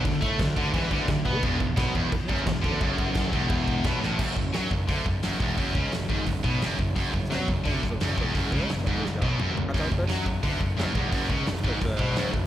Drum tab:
CC |xxxxxxxx|xxxxxxxx|xxxxxxx-|x-------|
HH |--------|--------|--------|--o-o-o-|
SD |--o---o-|--o---o-|--o---oo|--o---o-|
T2 |--------|--------|--------|--------|
FT |--------|--------|--------|--------|
BD |oooooooo|oooooooo|ooooooo-|oo-ooo-o|

CC |--------|--------|--------|--------|
HH |o-o-o-o-|o-o-o-o-|o-o-----|o-o-o-o-|
SD |--o---o-|--o---o-|--o-o---|--o---o-|
T2 |--------|--------|------o-|--------|
FT |--------|--------|-------o|--------|
BD |oo-ooo-o|oo-ooo-o|oo-o-o--|oo-ooo-o|

CC |--------|
HH |o-o-o-o-|
SD |--o---o-|
T2 |--------|
FT |--------|
BD |oo-ooo-o|